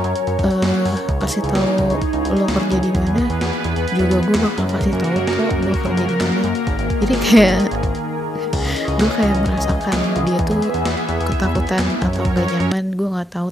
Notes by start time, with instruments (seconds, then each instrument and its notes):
Already playing: analog synth pad F#3 C#4 A#4 C#5
0.04 analog synth bass F#2, closed hi-hat
0.16 closed hi-hat
0.27 analog synth bass F#2, closed hi-hat
0.39 analog synth bass F#2, kick, closed hi-hat
0.51 closed hi-hat
0.62 analog synth bass F#2, snare, closed hi-hat
0.74 closed hi-hat
0.85 analog synth bass F#2, open hi-hat
0.97 closed hi-hat
1.09 analog synth bass C#2, analog synth pad E3 D#4 G#4, kick, closed hi-hat
1.20 analog synth bass C#2, closed hi-hat
1.32 closed hi-hat
1.44 analog synth bass C#2, closed hi-hat
1.55 analog synth bass C#2, snare, closed hi-hat
1.67 closed hi-hat
1.78 analog synth bass C#2, kick, closed hi-hat
1.90 analog synth bass C#2, closed hi-hat
2.02 kick, closed hi-hat
2.13 analog synth bass C#2, closed hi-hat
2.25 analog synth bass C#2, closed hi-hat
2.37 closed hi-hat
2.48 analog synth bass C#2, snare, closed hi-hat
2.60 closed hi-hat
2.72 analog synth bass C#2, closed hi-hat
2.83 closed hi-hat
2.95 analog synth bass E2, analog synth pad B3 B4, kick, closed hi-hat
3.06 analog synth bass E2, closed hi-hat
3.18 kick, closed hi-hat
3.30 analog synth bass E2, closed hi-hat
3.41 analog synth bass E2, snare, closed hi-hat
3.53 closed hi-hat
3.64 analog synth bass E2, closed hi-hat
3.76 analog synth bass E2, closed hi-hat
3.88 closed hi-hat
3.99 analog synth bass E2, closed hi-hat
4.11 analog synth bass E2, closed hi-hat
4.23 closed hi-hat
4.34 analog synth bass E2, snare, clap, closed hi-hat
4.46 closed hi-hat
4.58 analog synth bass F#2, analog synth pad C#3 A#3 F#4 A#4, closed hi-hat
4.69 closed hi-hat
4.81 kick, closed hi-hat
4.93 analog synth bass F#2, closed hi-hat
5.04 closed hi-hat
5.16 analog synth bass F#2, closed hi-hat
5.27 analog synth bass F#2, snare, closed hi-hat
5.39 closed hi-hat
5.51 analog synth bass F#2, kick, closed hi-hat
5.62 analog synth bass F#2, closed hi-hat
5.74 kick, closed hi-hat
5.85 analog synth bass F#2, closed hi-hat
5.97 analog synth bass F#2, closed hi-hat
6.09 closed hi-hat
6.20 analog synth bass F#2, snare, clap, closed hi-hat
6.32 closed hi-hat
6.44 analog synth bass F#2, closed hi-hat
6.55 closed hi-hat
6.67 analog synth bass G#1, analog synth pad D#3 G#4, kick, closed hi-hat
6.79 analog synth bass G#1, closed hi-hat
6.90 kick, closed hi-hat
7.02 analog synth bass G#1, closed hi-hat
7.13 analog synth bass G#1, snare, closed hi-hat
7.25 closed hi-hat
7.37 analog synth bass G#1, closed hi-hat
7.48 analog synth bass G#1, closed hi-hat
7.60 closed hi-hat
7.71 analog synth bass G#1, closed hi-hat
7.83 analog synth bass G#1, kick, closed hi-hat
7.95 closed hi-hat
8.53 analog synth bass C#2, analog synth pad E3 C#4 G#4 D#5, kick, closed hi-hat, crash
8.65 analog synth bass C#2, closed hi-hat
8.76 closed hi-hat
8.88 analog synth bass C#2, closed hi-hat
8.99 analog synth bass C#2, snare, closed hi-hat
9.11 closed hi-hat
9.23 analog synth bass C#2, closed hi-hat
9.34 analog synth bass C#2, closed hi-hat
9.46 kick, closed hi-hat
9.57 analog synth bass C#2, closed hi-hat
9.69 analog synth bass C#2, kick, closed hi-hat
9.81 closed hi-hat
9.93 analog synth bass C#2, snare, clap, closed hi-hat
10.04 closed hi-hat
10.16 analog synth bass C#2, closed hi-hat
10.27 closed hi-hat
10.39 analog synth bass E2, analog synth pad B3 E5, kick, closed hi-hat
10.51 analog synth bass E2, closed hi-hat
10.62 closed hi-hat
10.74 analog synth bass E2, closed hi-hat
10.85 analog synth bass E2, snare, closed hi-hat
10.97 closed hi-hat
11.09 analog synth bass E2, closed hi-hat
11.21 analog synth bass E2, closed hi-hat
11.32 kick, closed hi-hat
11.43 analog synth bass E2, closed hi-hat
11.55 analog synth bass E2, kick, closed hi-hat
11.67 closed hi-hat
11.79 analog synth bass E2, snare, clap, closed hi-hat
11.90 closed hi-hat
12.02 analog synth bass F#2, analog synth pad F#3 C#4 A#4 C#5, kick, closed hi-hat
12.13 closed hi-hat
12.25 kick, closed hi-hat
12.37 analog synth bass F#2, closed hi-hat
12.48 closed hi-hat
12.60 analog synth bass F#2, closed hi-hat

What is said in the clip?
uh, kasih tahu lo kerja di mana juga gue bakal kasih tahu kok gue kerja di mana. Jadi kayak gue kayak merasakan dia tuh ketakutan atau nggak nyaman gue nggak tahu.